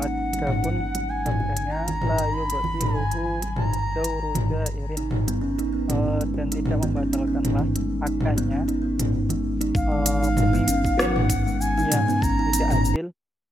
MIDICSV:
0, 0, Header, 1, 5, 480
1, 0, Start_track
1, 0, Tempo, 618557
1, 1807, Time_signature, 4, 2, 24, 8
1, 10056, End_track
2, 0, Start_track
2, 0, Title_t, "Bansuri"
2, 0, Program_c, 0, 73
2, 0, Note_on_c, 0, 78, 86
2, 854, Note_on_c, 0, 80, 81
2, 866, Note_off_c, 0, 78, 0
2, 1333, Note_on_c, 0, 82, 89
2, 1344, Note_off_c, 0, 80, 0
2, 1813, Note_on_c, 0, 83, 106
2, 1824, Note_off_c, 0, 82, 0
2, 2293, Note_on_c, 0, 80, 90
2, 2304, Note_off_c, 0, 83, 0
2, 2764, Note_off_c, 0, 80, 0
2, 2769, Note_on_c, 0, 82, 85
2, 3457, Note_off_c, 0, 82, 0
2, 7567, Note_on_c, 0, 77, 99
2, 8524, Note_on_c, 0, 78, 96
2, 8536, Note_off_c, 0, 77, 0
2, 9008, Note_on_c, 0, 80, 97
2, 9019, Note_off_c, 0, 78, 0
2, 9486, Note_on_c, 0, 82, 117
2, 9498, Note_off_c, 0, 80, 0
2, 10056, Note_off_c, 0, 82, 0
2, 10056, End_track
3, 0, Start_track
3, 0, Title_t, "Kalimba"
3, 0, Program_c, 1, 108
3, 3856, Note_on_c, 1, 63, 83
3, 3919, Note_off_c, 1, 63, 0
3, 4095, Note_on_c, 1, 59, 86
3, 4199, Note_off_c, 1, 59, 0
3, 4201, Note_on_c, 1, 61, 69
3, 4329, Note_off_c, 1, 61, 0
3, 4334, Note_on_c, 1, 63, 90
3, 4439, Note_off_c, 1, 63, 0
3, 4444, Note_on_c, 1, 59, 65
3, 4570, Note_off_c, 1, 59, 0
3, 4819, Note_on_c, 1, 56, 67
3, 4921, Note_off_c, 1, 56, 0
3, 5061, Note_on_c, 1, 63, 83
3, 5121, Note_off_c, 1, 63, 0
3, 5298, Note_on_c, 1, 59, 85
3, 5401, Note_off_c, 1, 59, 0
3, 5406, Note_on_c, 1, 61, 65
3, 5531, Note_off_c, 1, 61, 0
3, 5535, Note_on_c, 1, 63, 87
3, 5639, Note_off_c, 1, 63, 0
3, 5646, Note_on_c, 1, 59, 69
3, 5771, Note_off_c, 1, 59, 0
3, 6020, Note_on_c, 1, 56, 61
3, 6122, Note_off_c, 1, 56, 0
3, 6258, Note_on_c, 1, 63, 91
3, 6320, Note_off_c, 1, 63, 0
3, 6498, Note_on_c, 1, 59, 95
3, 6601, Note_off_c, 1, 59, 0
3, 6606, Note_on_c, 1, 61, 65
3, 6731, Note_off_c, 1, 61, 0
3, 6736, Note_on_c, 1, 63, 88
3, 6840, Note_off_c, 1, 63, 0
3, 6843, Note_on_c, 1, 59, 69
3, 6970, Note_off_c, 1, 59, 0
3, 7216, Note_on_c, 1, 56, 64
3, 7320, Note_off_c, 1, 56, 0
3, 7456, Note_on_c, 1, 63, 90
3, 7519, Note_off_c, 1, 63, 0
3, 7696, Note_on_c, 1, 56, 75
3, 7800, Note_off_c, 1, 56, 0
3, 7936, Note_on_c, 1, 63, 91
3, 7999, Note_off_c, 1, 63, 0
3, 8174, Note_on_c, 1, 59, 98
3, 8279, Note_off_c, 1, 59, 0
3, 8285, Note_on_c, 1, 61, 74
3, 8411, Note_off_c, 1, 61, 0
3, 8416, Note_on_c, 1, 63, 95
3, 8520, Note_off_c, 1, 63, 0
3, 8524, Note_on_c, 1, 59, 82
3, 8650, Note_off_c, 1, 59, 0
3, 8896, Note_on_c, 1, 56, 78
3, 9000, Note_off_c, 1, 56, 0
3, 9138, Note_on_c, 1, 63, 99
3, 9200, Note_off_c, 1, 63, 0
3, 9377, Note_on_c, 1, 59, 99
3, 9480, Note_off_c, 1, 59, 0
3, 9485, Note_on_c, 1, 61, 80
3, 9611, Note_off_c, 1, 61, 0
3, 9616, Note_on_c, 1, 63, 100
3, 9720, Note_off_c, 1, 63, 0
3, 9725, Note_on_c, 1, 59, 83
3, 9851, Note_off_c, 1, 59, 0
3, 10056, End_track
4, 0, Start_track
4, 0, Title_t, "Sub bass"
4, 0, Program_c, 2, 38
4, 0, Note_on_c, 2, 32, 84
4, 7544, Note_off_c, 2, 32, 0
4, 7565, Note_on_c, 2, 32, 104
4, 8233, Note_off_c, 2, 32, 0
4, 8286, Note_on_c, 2, 32, 76
4, 9193, Note_off_c, 2, 32, 0
4, 9485, Note_on_c, 2, 32, 109
4, 10056, Note_off_c, 2, 32, 0
4, 10056, End_track
5, 0, Start_track
5, 0, Title_t, "Drums"
5, 18, Note_on_c, 9, 42, 40
5, 96, Note_off_c, 9, 42, 0
5, 255, Note_on_c, 9, 63, 58
5, 259, Note_on_c, 9, 42, 50
5, 262, Note_on_c, 9, 60, 31
5, 333, Note_off_c, 9, 63, 0
5, 337, Note_off_c, 9, 42, 0
5, 339, Note_off_c, 9, 60, 0
5, 364, Note_on_c, 9, 45, 64
5, 442, Note_off_c, 9, 45, 0
5, 496, Note_on_c, 9, 42, 28
5, 573, Note_off_c, 9, 42, 0
5, 735, Note_on_c, 9, 42, 48
5, 735, Note_on_c, 9, 63, 59
5, 738, Note_on_c, 9, 60, 46
5, 813, Note_off_c, 9, 42, 0
5, 813, Note_off_c, 9, 63, 0
5, 815, Note_off_c, 9, 60, 0
5, 977, Note_on_c, 9, 42, 30
5, 977, Note_on_c, 9, 45, 65
5, 1054, Note_off_c, 9, 42, 0
5, 1054, Note_off_c, 9, 45, 0
5, 1086, Note_on_c, 9, 60, 44
5, 1163, Note_off_c, 9, 60, 0
5, 1215, Note_on_c, 9, 42, 49
5, 1293, Note_off_c, 9, 42, 0
5, 1457, Note_on_c, 9, 42, 41
5, 1460, Note_on_c, 9, 60, 47
5, 1460, Note_on_c, 9, 64, 73
5, 1535, Note_off_c, 9, 42, 0
5, 1538, Note_off_c, 9, 60, 0
5, 1538, Note_off_c, 9, 64, 0
5, 1564, Note_on_c, 9, 45, 61
5, 1642, Note_off_c, 9, 45, 0
5, 1695, Note_on_c, 9, 42, 47
5, 1773, Note_off_c, 9, 42, 0
5, 1938, Note_on_c, 9, 42, 41
5, 2016, Note_off_c, 9, 42, 0
5, 2047, Note_on_c, 9, 64, 82
5, 2125, Note_off_c, 9, 64, 0
5, 2174, Note_on_c, 9, 60, 32
5, 2178, Note_on_c, 9, 42, 47
5, 2178, Note_on_c, 9, 45, 66
5, 2252, Note_off_c, 9, 60, 0
5, 2256, Note_off_c, 9, 42, 0
5, 2256, Note_off_c, 9, 45, 0
5, 2417, Note_on_c, 9, 42, 30
5, 2494, Note_off_c, 9, 42, 0
5, 2656, Note_on_c, 9, 60, 44
5, 2657, Note_on_c, 9, 42, 45
5, 2662, Note_on_c, 9, 63, 60
5, 2733, Note_off_c, 9, 60, 0
5, 2735, Note_off_c, 9, 42, 0
5, 2740, Note_off_c, 9, 63, 0
5, 2766, Note_on_c, 9, 45, 65
5, 2843, Note_off_c, 9, 45, 0
5, 2898, Note_on_c, 9, 42, 28
5, 2976, Note_off_c, 9, 42, 0
5, 3137, Note_on_c, 9, 42, 45
5, 3215, Note_off_c, 9, 42, 0
5, 3372, Note_on_c, 9, 64, 74
5, 3378, Note_on_c, 9, 42, 38
5, 3378, Note_on_c, 9, 45, 68
5, 3450, Note_off_c, 9, 64, 0
5, 3456, Note_off_c, 9, 42, 0
5, 3456, Note_off_c, 9, 45, 0
5, 3618, Note_on_c, 9, 42, 48
5, 3695, Note_off_c, 9, 42, 0
5, 3857, Note_on_c, 9, 42, 38
5, 3935, Note_off_c, 9, 42, 0
5, 3964, Note_on_c, 9, 45, 67
5, 4041, Note_off_c, 9, 45, 0
5, 4096, Note_on_c, 9, 63, 58
5, 4098, Note_on_c, 9, 42, 51
5, 4104, Note_on_c, 9, 60, 31
5, 4173, Note_off_c, 9, 63, 0
5, 4175, Note_off_c, 9, 42, 0
5, 4182, Note_off_c, 9, 60, 0
5, 4338, Note_on_c, 9, 42, 28
5, 4416, Note_off_c, 9, 42, 0
5, 4570, Note_on_c, 9, 63, 63
5, 4576, Note_on_c, 9, 42, 48
5, 4576, Note_on_c, 9, 45, 61
5, 4579, Note_on_c, 9, 60, 43
5, 4648, Note_off_c, 9, 63, 0
5, 4653, Note_off_c, 9, 42, 0
5, 4653, Note_off_c, 9, 45, 0
5, 4657, Note_off_c, 9, 60, 0
5, 4818, Note_on_c, 9, 42, 27
5, 4896, Note_off_c, 9, 42, 0
5, 4920, Note_on_c, 9, 60, 47
5, 4998, Note_off_c, 9, 60, 0
5, 5058, Note_on_c, 9, 42, 44
5, 5135, Note_off_c, 9, 42, 0
5, 5164, Note_on_c, 9, 45, 66
5, 5242, Note_off_c, 9, 45, 0
5, 5296, Note_on_c, 9, 60, 45
5, 5296, Note_on_c, 9, 64, 86
5, 5297, Note_on_c, 9, 42, 40
5, 5373, Note_off_c, 9, 64, 0
5, 5374, Note_off_c, 9, 60, 0
5, 5375, Note_off_c, 9, 42, 0
5, 5534, Note_on_c, 9, 42, 49
5, 5612, Note_off_c, 9, 42, 0
5, 5779, Note_on_c, 9, 42, 36
5, 5779, Note_on_c, 9, 45, 72
5, 5856, Note_off_c, 9, 42, 0
5, 5856, Note_off_c, 9, 45, 0
5, 5887, Note_on_c, 9, 64, 82
5, 5965, Note_off_c, 9, 64, 0
5, 6015, Note_on_c, 9, 63, 53
5, 6018, Note_on_c, 9, 60, 28
5, 6019, Note_on_c, 9, 42, 49
5, 6092, Note_off_c, 9, 63, 0
5, 6095, Note_off_c, 9, 60, 0
5, 6096, Note_off_c, 9, 42, 0
5, 6260, Note_on_c, 9, 42, 26
5, 6338, Note_off_c, 9, 42, 0
5, 6367, Note_on_c, 9, 45, 69
5, 6445, Note_off_c, 9, 45, 0
5, 6490, Note_on_c, 9, 60, 47
5, 6499, Note_on_c, 9, 63, 54
5, 6502, Note_on_c, 9, 42, 46
5, 6568, Note_off_c, 9, 60, 0
5, 6577, Note_off_c, 9, 63, 0
5, 6579, Note_off_c, 9, 42, 0
5, 6741, Note_on_c, 9, 42, 26
5, 6818, Note_off_c, 9, 42, 0
5, 6980, Note_on_c, 9, 42, 50
5, 6980, Note_on_c, 9, 45, 65
5, 7058, Note_off_c, 9, 42, 0
5, 7058, Note_off_c, 9, 45, 0
5, 7212, Note_on_c, 9, 64, 78
5, 7218, Note_on_c, 9, 42, 38
5, 7290, Note_off_c, 9, 64, 0
5, 7296, Note_off_c, 9, 42, 0
5, 7460, Note_on_c, 9, 42, 49
5, 7537, Note_off_c, 9, 42, 0
5, 7565, Note_on_c, 9, 36, 118
5, 7571, Note_on_c, 9, 69, 41
5, 7642, Note_off_c, 9, 36, 0
5, 7649, Note_off_c, 9, 69, 0
5, 7806, Note_on_c, 9, 42, 96
5, 7809, Note_on_c, 9, 69, 79
5, 7883, Note_off_c, 9, 42, 0
5, 7887, Note_off_c, 9, 69, 0
5, 7943, Note_on_c, 9, 69, 35
5, 8020, Note_off_c, 9, 69, 0
5, 8046, Note_on_c, 9, 45, 84
5, 8050, Note_on_c, 9, 69, 46
5, 8124, Note_off_c, 9, 45, 0
5, 8128, Note_off_c, 9, 69, 0
5, 8182, Note_on_c, 9, 69, 32
5, 8260, Note_off_c, 9, 69, 0
5, 8286, Note_on_c, 9, 42, 93
5, 8289, Note_on_c, 9, 69, 82
5, 8363, Note_off_c, 9, 42, 0
5, 8367, Note_off_c, 9, 69, 0
5, 8417, Note_on_c, 9, 36, 103
5, 8424, Note_on_c, 9, 69, 32
5, 8494, Note_off_c, 9, 36, 0
5, 8502, Note_off_c, 9, 69, 0
5, 8531, Note_on_c, 9, 37, 79
5, 8535, Note_on_c, 9, 69, 44
5, 8609, Note_off_c, 9, 37, 0
5, 8612, Note_off_c, 9, 69, 0
5, 8660, Note_on_c, 9, 45, 82
5, 8738, Note_off_c, 9, 45, 0
5, 8765, Note_on_c, 9, 36, 109
5, 8767, Note_on_c, 9, 42, 93
5, 8771, Note_on_c, 9, 69, 75
5, 8843, Note_off_c, 9, 36, 0
5, 8845, Note_off_c, 9, 42, 0
5, 8848, Note_off_c, 9, 69, 0
5, 8904, Note_on_c, 9, 69, 32
5, 8982, Note_off_c, 9, 69, 0
5, 9011, Note_on_c, 9, 69, 45
5, 9088, Note_off_c, 9, 69, 0
5, 9145, Note_on_c, 9, 69, 30
5, 9222, Note_off_c, 9, 69, 0
5, 9247, Note_on_c, 9, 42, 94
5, 9247, Note_on_c, 9, 45, 75
5, 9251, Note_on_c, 9, 69, 78
5, 9325, Note_off_c, 9, 42, 0
5, 9325, Note_off_c, 9, 45, 0
5, 9328, Note_off_c, 9, 69, 0
5, 9384, Note_on_c, 9, 69, 32
5, 9462, Note_off_c, 9, 69, 0
5, 9484, Note_on_c, 9, 36, 127
5, 9493, Note_on_c, 9, 69, 44
5, 9562, Note_off_c, 9, 36, 0
5, 9570, Note_off_c, 9, 69, 0
5, 9727, Note_on_c, 9, 42, 91
5, 9730, Note_on_c, 9, 69, 84
5, 9804, Note_off_c, 9, 42, 0
5, 9808, Note_off_c, 9, 69, 0
5, 9858, Note_on_c, 9, 45, 74
5, 9862, Note_on_c, 9, 69, 37
5, 9936, Note_off_c, 9, 45, 0
5, 9940, Note_off_c, 9, 69, 0
5, 9970, Note_on_c, 9, 69, 48
5, 10048, Note_off_c, 9, 69, 0
5, 10056, End_track
0, 0, End_of_file